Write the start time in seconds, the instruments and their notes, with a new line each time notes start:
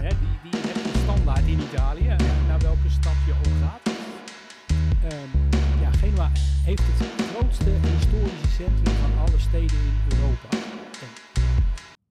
0.11 fingered electric bass F#1, kick, ride
0.53 snare, ride
0.64 snare, ride
0.75 snare, ride
0.85 snare, ride
0.95 fingered electric bass B1, snare, ride
1.17 kick, ride
1.36 fingered electric bass D#2, kick, ride
1.59 snare
1.78 kick, ride
2.01 fingered electric bass C#2
2.19 snare, ride
2.61 kick, ride
3.03 ride
3.45 fingered electric bass D#2, ride
3.86 snare, ride
4.28 ride
4.50 ride
4.69 fingered electric bass D#2, ride
4.92 kick
5.11 ride
5.34 fingered electric bass C#2
5.53 snare, ride
5.94 kick, ride
6.17 ride
6.36 open hi-hat
6.78 fingered electric bass A#1, ride
7.01 snare
7.19 snare, ride
7.42 kick
7.61 fingered electric bass D#2, kick, ride
7.84 snare
8.02 fingered electric bass A#1, kick, ride
8.26 snare
8.44 kick, ride
8.67 fingered electric bass G#1
8.86 snare, ride
9.27 kick, ride
9.69 ride
10.11 fingered electric bass A#1, ride
10.52 snare, ride
10.94 ride
11.17 ride
11.36 fingered electric bass B1, ride
11.58 kick
11.78 ride